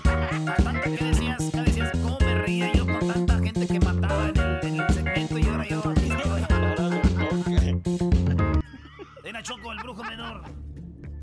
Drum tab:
HH |x-oxx-oxx-oxx-ox|x-oxx-oxx-oxx-ox|x-oxx-oxx-oxx-ox|x-oxx-oxx-ox----|
SD |----o-------o---|----o-------o---|----o-------o---|----o-------o---|
T1 |----------------|----------------|----------------|-------------o--|
T2 |----------------|----------------|----------------|--------------o-|
FT |----------------|----------------|----------------|---------------o|
BD |o---o---o---o---|o---o---o---o---|o---o---o---o---|o---o---o---o---|